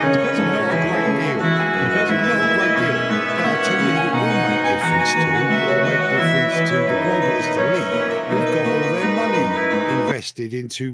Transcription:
0.01 C#3 C#4 C#5
0.18 C#5
0.23 B4
0.35 G#2 G#4 A4
0.52 C#5
0.59 F#4
0.70 E2 E4 G#4
0.87 G#4 A4
1.04 C#2 G#4 C#5
1.22 E4 F#4
1.39 E2 C#4 E4 F#4
1.56 G#4
1.74 F#2 B4 C#5
1.90 E4 D#5
2.06 G#2 E4 E5
2.24 B4
2.42 A#2 G#4
2.60 B4 D#5
2.76 B2 C#4 E4 E5
2.95 G#4
3.10 G#2 B3 B4
3.28 E4
3.44 A#2 C#4 F#5
3.61 C#5
3.79 C#3 F#4
3.96 C#5 G#5
4.13 B2 D#4 F#5
4.30 B4
4.47 G#2 F#4
4.64 B4 G#5
4.80 E2 D#4 F#4 A#5
4.99 F#4 G#5
5.15 D#2 B4
5.34 D#4 F#5
5.50 C#2 B3 E5
5.68 F#4 C#5
5.82 D#2 B4 D#5
6.01 D#4 F#5
6.15 E2 E5
6.19 E2 E4
6.36 E5
6.51 E3 B4 D#5
6.70 C#5 E5
6.87 F#2 D#4 B4
7.04 A#4 D#5
7.22 B2 B4
7.39 D#5
7.56 F#2 C#4 C#5
7.74 A#4 E5
7.91 A#2 A#4 B4
8.11 A#4 E5
8.28 B2 D#4 B4
8.47 B4
8.64 A#2 F#4
8.83 B4
8.99 G#2 D#4
9.17 F#4
9.34 F#2 B4
9.53 D#4 E4
9.70 G#2 B3 D#4
9.89 F#4
10.07 A#2 B4

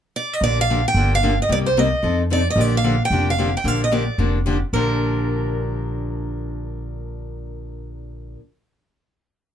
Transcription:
0.16 D5
0.33 D#5
0.41 A#1 D3 F3 A#3 D4 G4 D5
0.61 F5
0.70 D3 F3 A#3 D4 G4
0.88 G5
0.94 G1 D3 F3 A#3 D4 G4
1.15 F5
1.23 D3 F3 A#3 D4 G4
1.42 D#5
1.49 C2 C3 G3 A#3 D#4 G4 D5
1.66 C5
1.77 C3 G3 A#3 D#4 G4 D#5
2.02 F2 F3 C4 D#4 A4
2.30 F3 C4 D#4 A4 D5
2.50 D#5
2.56 A#1 D3 F3 A#3 D4 G4
2.61 D5
2.77 F5
2.84 D3 F3 A#3 D4 G4
3.05 G5
3.10 F1 D3 F3 A#3 D4 G4
3.30 F5
3.38 D3 F3 A#3 D4 G4
3.57 G5
3.64 A#1 D3 F3 A#3 D4 G4 F5
3.84 D#5
3.91 D3 F3 A#3 D4 G4 D5
4.18 F1 D3 F3 A#3 D4 G4
4.46 D3 F3 A#3 D4 G4
4.73 A#1 A#2 D3 F3 A#3 D4 G4 A#4

